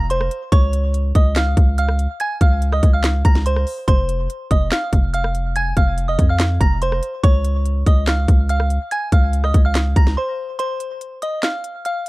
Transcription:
0.00 0.29 F1 loud
0.10 0.50 C5 medium
0.10 0.50 C6 medium
0.10 closed hi-hat medium
0.21 cross-stick medium
0.31 closed hi-hat medium
0.52 1.13 C#2 loud
0.52 1.12 C#5 medium
0.52 1.11 C#6 loud
0.52 kick loud
0.52 closed hi-hat medium
0.73 closed hi-hat medium
0.94 closed hi-hat medium
1.15 1.55 C#2 loud
1.15 1.33 D#5 medium
1.15 1.32 D#6 medium
1.15 kick medium
1.15 closed hi-hat medium
1.36 1.76 F5 medium
1.36 1.76 F6 medium
1.36 snare loud
1.36 clap loud
1.36 closed hi-hat medium
1.57 2.07 C#2 loud
1.57 kick loud
1.57 closed hi-hat medium
1.78 2.18 F5 medium
1.78 2.18 F6 medium
1.78 closed hi-hat medium
1.89 cross-stick medium
1.99 closed hi-hat medium
2.20 2.38 G#5 medium
2.20 2.37 G#6 loud
2.20 closed hi-hat medium
2.41 2.81 C#2 loud
2.41 2.71 F5 medium
2.41 2.71 F6 medium
2.41 kick medium
2.41 closed hi-hat medium
2.62 closed hi-hat medium
2.72 2.90 D#5 medium
2.72 2.90 D#6 medium
2.72 cross-stick medium
2.83 3.23 C#2 loud
2.83 kick medium
2.83 closed hi-hat medium
2.93 3.23 F5 medium
2.93 3.23 F6 medium
3.04 snare loud
3.04 clap medium
3.04 closed hi-hat medium
3.25 3.65 C#2 loud
3.25 3.42 A#5 medium
3.25 3.43 A#6 medium
3.25 kick loud
3.25 closed hi-hat medium
3.35 snare medium
3.46 3.86 C5 medium
3.46 3.85 C6 medium
3.46 closed hi-hat medium
3.56 cross-stick medium
3.67 open hi-hat medium
3.88 4.28 F1 loud
3.88 4.47 C5 medium
3.88 4.47 C6 loud
3.88 kick loud
3.88 closed hi-hat medium
4.09 closed hi-hat medium
4.30 closed hi-hat medium
4.51 4.71 F1 loud
4.51 4.68 D#5 medium
4.51 4.68 D#6 medium
4.51 kick medium
4.51 closed hi-hat medium
4.72 5.12 F5 medium
4.72 5.11 F6 medium
4.72 snare loud
4.72 clap medium
4.72 closed hi-hat medium
4.93 5.73 F1 loud
4.93 kick loud
4.93 closed hi-hat medium
5.14 5.54 F5 medium
5.14 5.53 F6 medium
5.14 closed hi-hat medium
5.24 cross-stick medium
5.35 closed hi-hat medium
5.56 5.73 G#5 medium
5.56 5.73 G#6 loud
5.56 closed hi-hat medium
5.77 6.17 F1 loud
5.77 6.07 F5 medium
5.77 6.06 F6 medium
5.77 kick medium
5.77 closed hi-hat medium
5.98 closed hi-hat medium
6.08 6.26 D#5 medium
6.08 6.25 D#6 medium
6.19 6.59 F2 loud
6.19 kick medium
6.19 closed hi-hat medium
6.29 6.59 F5 medium
6.29 6.59 F6 medium
6.40 snare loud
6.40 clap medium
6.40 closed hi-hat medium
6.60 7.01 F1 loud
6.60 6.78 A#5 medium
6.60 6.78 A#6 medium
6.60 kick loud
6.60 closed hi-hat medium
6.82 7.22 C5 medium
6.82 7.21 C6 medium
6.82 closed hi-hat medium
6.92 cross-stick medium
7.03 closed hi-hat medium
7.23 7.84 C#2 loud
7.23 7.83 C#5 medium
7.23 7.83 C#6 loud
7.23 kick loud
7.23 closed hi-hat medium
7.45 closed hi-hat medium
7.66 closed hi-hat medium
7.86 8.27 C#2 loud
7.86 8.04 D#5 medium
7.86 8.04 D#6 medium
7.86 kick medium
7.86 closed hi-hat medium
8.07 8.47 F5 medium
8.07 8.47 F6 medium
8.07 snare loud
8.07 clap medium
8.07 closed hi-hat medium
8.28 8.79 C#2 loud
8.28 kick loud
8.28 closed hi-hat medium
8.49 8.89 F5 medium
8.49 8.89 F6 medium
8.49 closed hi-hat medium
8.60 cross-stick medium
8.70 closed hi-hat medium
8.91 9.09 G#5 medium
8.91 9.09 G#6 loud
8.91 closed hi-hat medium
9.12 9.53 C#2 loud
9.12 9.42 F5 medium
9.12 9.42 F6 medium
9.12 kick loud
9.12 closed hi-hat medium
9.33 closed hi-hat medium
9.44 9.62 D#5 medium
9.44 9.61 D#6 medium
9.44 cross-stick medium
9.54 9.95 C#2 loud
9.54 kick medium
9.54 closed hi-hat medium
9.65 9.95 F5 medium
9.65 9.94 F6 medium
9.75 snare loud
9.75 clap medium
9.75 closed hi-hat medium
9.96 10.16 C#2 loud
9.96 10.13 A#5 medium
9.96 10.14 A#6 medium
9.96 kick loud
9.96 closed hi-hat medium
10.07 snare medium
10.17 10.57 C5 medium
10.17 10.57 C6 medium
10.59 11.19 C5 medium
10.59 11.18 C6 loud
10.59 closed hi-hat medium
10.80 closed hi-hat medium
11.01 closed hi-hat medium
11.22 11.40 D#5 medium
11.22 11.39 D#6 medium
11.22 closed hi-hat medium
11.43 11.83 F5 medium
11.43 11.83 F6 medium
11.43 snare loud
11.43 clap medium
11.43 closed hi-hat medium
11.64 closed hi-hat medium
11.85 12.09 F5 medium
11.85 12.09 F6 medium
11.85 closed hi-hat medium

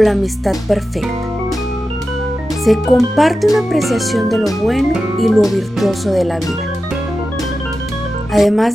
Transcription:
0.04 0.52 B1 medium
0.04 ride medium
0.53 1.01 A#1 medium
0.53 snare medium
0.53 hi-hat pedal medium
0.53 ride medium
1.02 1.50 G#1 medium
1.02 2.40 B3 medium
1.02 2.41 F4 medium
1.02 2.41 A#4 medium
1.02 ride medium
1.09 1.38 F4 medium
1.39 1.53 F#4 medium
1.51 1.99 B1 medium
1.51 snare medium
1.51 hi-hat pedal medium
1.51 ride medium
1.57 1.87 G#4 medium
1.90 2.03 A#4 medium
2.00 2.48 C#2 medium
2.00 ride medium
2.07 2.37 B4 loud
2.38 2.52 D#4 medium
2.50 2.97 D#2 medium
2.50 snare medium
2.50 hi-hat pedal medium
2.50 ride medium
2.56 2.85 G#4 medium
2.84 3.00 B4 medium
2.84 ride soft
2.99 3.47 G#2 medium
2.99 ride medium
3.03 3.34 C5 medium
3.35 3.49 D#4 medium
3.48 3.96 A#2 medium
3.48 snare medium
3.48 hi-hat pedal medium
3.48 ride medium
3.53 3.83 F#4 medium
3.81 4.43 F#3 medium
3.81 4.44 C4 medium
3.81 4.44 F4 medium
3.81 3.98 A#4 medium
3.81 ride medium
3.97 4.28 G#2 medium
3.97 4.31 C5 loud
4.31 4.38 G#2 soft
4.31 4.47 A#4 medium
4.46 4.62 F#2 medium
4.46 snare medium
4.46 hi-hat pedal medium
4.46 ride medium
4.52 4.81 G#4 medium
4.63 4.79 D#2 medium
4.78 4.94 C2 medium
4.78 ride soft
4.84 4.97 F4 medium
4.94 5.42 G#2 medium
4.94 5.25 F#3 medium
4.94 5.25 C4 medium
4.94 5.25 F4 medium
4.94 ride soft
5.01 5.30 F#4 medium
5.28 ride soft
5.32 5.41 C4 medium
5.43 5.91 A#2 medium
5.43 snare medium
5.43 hi-hat pedal medium
5.43 ride medium
5.77 6.39 F#3 medium
5.77 6.39 C4 medium
5.77 6.39 F4 medium
5.77 snare medium
5.77 ride soft
5.93 6.41 F#2 medium
5.93 ride medium
6.41 6.89 F2 medium
6.41 snare medium
6.41 hi-hat pedal medium
6.41 ride medium
6.47 6.61 A#4 medium
6.58 6.74 C#5 loud
6.67 6.79 C5 medium
6.74 ride soft
6.83 6.91 D#5 medium
6.90 7.38 D#2 medium
6.90 8.28 D#3 medium
6.90 8.29 C#4 medium
6.90 8.29 G4 medium
6.90 8.29 C5 medium
6.90 ride medium
6.95 7.09 C#5 medium
7.08 7.24 F4 medium
7.19 7.29 A#4 medium
7.32 7.40 C#5 medium
7.39 7.87 C2 medium
7.39 7.52 C5 medium
7.39 snare medium
7.39 hi-hat pedal medium
7.39 ride medium
7.52 7.57 C#5 loud
7.60 7.75 C5 medium
7.65 7.77 A#4 medium
7.73 ride soft
7.80 7.88 C5 medium
7.88 8.36 A#1 medium
7.88 8.07 C#5 loud
7.88 ride medium
8.05 8.21 C5 medium
8.14 8.26 A#4 medium
8.29 8.37 G#4 medium
8.37 8.45 D#2 medium
8.37 snare medium
8.37 hi-hat pedal medium
8.37 ride medium
8.41 8.45 G4 medium

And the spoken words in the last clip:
la amistad perfecta. Se comparte una apreciación de lo bueno y lo virtuoso de la vida. Además